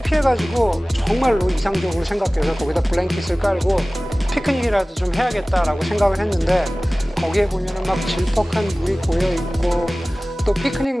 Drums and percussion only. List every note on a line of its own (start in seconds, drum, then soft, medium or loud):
0.05 kick loud
0.05 closed hi-hat medium
0.14 snare medium
0.22 closed hi-hat medium
0.22 shaker medium
0.39 snare loud
0.39 closed hi-hat medium
0.56 kick medium
0.56 closed hi-hat medium
0.56 open hi-hat medium
0.56 shaker medium
0.73 closed hi-hat medium
0.90 kick loud
0.90 closed hi-hat medium
0.90 shaker medium
0.98 snare soft
0.98 closed hi-hat soft
0.98 shaker soft
1.07 snare loud
1.07 closed hi-hat medium
1.24 closed hi-hat medium
1.24 open hi-hat medium
1.24 shaker medium
1.41 kick loud
1.41 closed hi-hat medium
1.49 snare soft
1.49 snare medium
1.58 closed hi-hat medium
1.58 shaker medium
1.66 closed hi-hat soft
1.75 snare loud
1.75 closed hi-hat medium
1.75 open hi-hat medium
1.92 kick medium
1.92 closed hi-hat medium
1.92 open hi-hat medium
1.92 shaker medium
1.99 snare soft
2.08 snare medium
2.08 closed hi-hat medium
2.12 snare loud
2.12 closed hi-hat medium
2.17 snare loud
2.17 closed hi-hat medium
2.25 kick loud
2.25 snare soft
2.25 closed hi-hat medium
2.25 shaker medium
2.34 closed hi-hat soft
2.34 shaker soft
2.42 snare loud
2.42 closed hi-hat medium
2.59 snare soft
2.59 closed hi-hat medium
2.59 open hi-hat medium
2.59 shaker medium
2.76 kick loud
2.76 closed hi-hat medium
2.85 snare medium
2.93 closed hi-hat medium
2.93 shaker medium
3.10 snare loud
3.10 closed hi-hat medium
3.27 kick medium
3.27 closed hi-hat medium
3.27 open hi-hat medium
3.27 shaker medium
3.44 closed hi-hat medium
3.61 kick loud
3.61 closed hi-hat medium
3.61 shaker medium
3.70 snare soft
3.70 closed hi-hat soft
3.70 shaker soft
3.78 snare loud
3.78 closed hi-hat loud
3.78 closed hi-hat medium
3.95 closed hi-hat medium
3.95 open hi-hat medium
3.95 shaker medium
4.12 kick loud
4.12 closed hi-hat medium
4.20 snare soft
4.20 snare medium
4.28 closed hi-hat medium
4.28 shaker medium
4.38 closed hi-hat soft
4.45 snare loud
4.45 closed hi-hat loud
4.45 open hi-hat medium
4.63 kick medium
4.63 closed hi-hat medium
4.63 open hi-hat medium
4.63 shaker medium
4.71 snare medium
4.79 closed hi-hat medium
4.88 closed hi-hat soft
4.97 kick loud
4.97 snare soft
4.97 closed hi-hat medium
4.97 shaker medium
5.05 closed hi-hat soft
5.05 shaker soft
5.13 snare loud
5.13 closed hi-hat medium
5.13 closed hi-hat loud
5.30 snare soft
5.30 closed hi-hat medium
5.30 open hi-hat medium
5.30 shaker medium
5.47 kick loud
5.47 closed hi-hat medium
5.47 closed hi-hat loud
5.56 snare medium
5.64 closed hi-hat medium
5.64 shaker medium
5.81 snare loud
5.81 closed hi-hat medium
5.81 closed hi-hat loud
5.98 kick medium
5.98 closed hi-hat medium
5.98 open hi-hat medium
5.98 shaker medium
6.15 closed hi-hat loud
6.32 kick loud
6.32 closed hi-hat medium
6.32 shaker medium
6.40 snare soft
6.40 closed hi-hat soft
6.40 shaker soft
6.49 snare loud
6.49 closed hi-hat loud
6.49 closed hi-hat medium
6.66 closed hi-hat medium
6.66 open hi-hat medium
6.66 shaker medium
6.83 kick loud
6.83 closed hi-hat loud
6.92 snare soft
6.92 snare medium
7.00 closed hi-hat medium
7.00 shaker medium
7.09 closed hi-hat soft
7.17 snare loud
7.17 closed hi-hat loud
7.17 open hi-hat medium
7.34 kick medium
7.34 closed hi-hat medium
7.34 open hi-hat medium
7.34 shaker medium
7.42 snare medium
7.51 closed hi-hat loud
7.51 closed hi-hat medium
7.60 closed hi-hat soft
7.67 snare loud
7.67 closed hi-hat medium
7.67 shaker medium
7.76 closed hi-hat soft
7.76 shaker soft
7.84 snare loud
7.84 snare medium
7.84 closed hi-hat medium
7.84 closed hi-hat loud
7.93 snare loud
7.93 closed hi-hat medium
7.96 snare medium
8.02 snare loud
8.02 closed hi-hat medium
8.02 open hi-hat medium
8.02 shaker medium
8.07 snare loud
8.07 shaker soft
8.10 snare loud
8.10 closed hi-hat medium
8.19 kick loud
8.19 closed hi-hat loud
8.19 closed hi-hat medium
8.19 ride medium
8.19 crash medium
8.27 snare medium
8.36 closed hi-hat medium
8.36 ride medium
8.36 shaker medium
8.53 snare loud
8.53 closed hi-hat loud
8.53 closed hi-hat medium
8.53 ride medium
8.69 kick medium
8.69 closed hi-hat medium
8.69 open hi-hat medium
8.69 ride medium
8.69 shaker medium
8.86 closed hi-hat medium
8.86 closed hi-hat loud
8.86 ride medium
9.03 kick loud
9.03 closed hi-hat medium
9.03 ride medium
9.03 shaker medium
9.12 snare soft
9.12 closed hi-hat soft
9.12 shaker soft
9.19 snare loud
9.19 closed hi-hat loud
9.19 ride medium
9.36 closed hi-hat medium
9.36 open hi-hat medium
9.36 ride medium
9.36 shaker medium
9.54 kick loud
9.54 closed hi-hat loud
9.54 closed hi-hat medium
9.54 ride medium
9.63 snare soft
9.63 snare medium
9.71 closed hi-hat medium
9.71 ride medium
9.71 shaker medium
9.79 closed hi-hat soft
9.87 snare loud
9.87 closed hi-hat loud
9.87 open hi-hat medium
9.87 ride medium
10.05 kick medium
10.05 closed hi-hat medium
10.05 open hi-hat medium
10.05 ride medium
10.05 shaker medium
10.14 snare medium
10.22 closed hi-hat loud
10.22 ride medium
10.30 closed hi-hat soft
10.38 kick loud
10.38 snare soft
10.38 closed hi-hat medium
10.38 ride medium
10.38 shaker medium
10.47 closed hi-hat soft
10.47 shaker soft
10.56 snare loud
10.56 closed hi-hat medium
10.56 closed hi-hat loud
10.56 ride medium
10.72 snare soft
10.72 closed hi-hat medium
10.72 open hi-hat medium
10.72 ride medium
10.72 shaker medium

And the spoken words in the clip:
피해가지고 정말로 이상적으로 생각해서 거기다 블랭킷을 깔고 피크닉이라도 좀 해야겠다라고 생각을 했는데 거기에 보면은 막 질퍽한 물이 고여 있고 또 피크닉